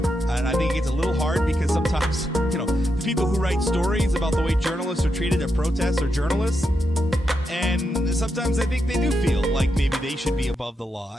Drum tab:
HH |--x---x---x---x-|--x---x---x---x-|--x---x---x---x-|--x---x---x---x-|
SH |xxxxxxxxxxxxxxxx|xxxxxxxxxxxxxxxx|xxxxxxxxxxxxxxxx|xxxxxxxxxxxxxxxx|
CP |------------x---|------------x---|------------x---|------------x---|
SD |----r-r----rr---|---------r--r---|----r-r----rr---|----r----r--r---|
BD |o-------o--o----|--------o-oo--o-|o-------o--o----|--------o-oo----|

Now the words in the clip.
and I think it gets a little hard because sometimes you know the people who write stories about the way journalists are treated at protests are journalists, and sometimes I think they do feel like maybe they should be above the law.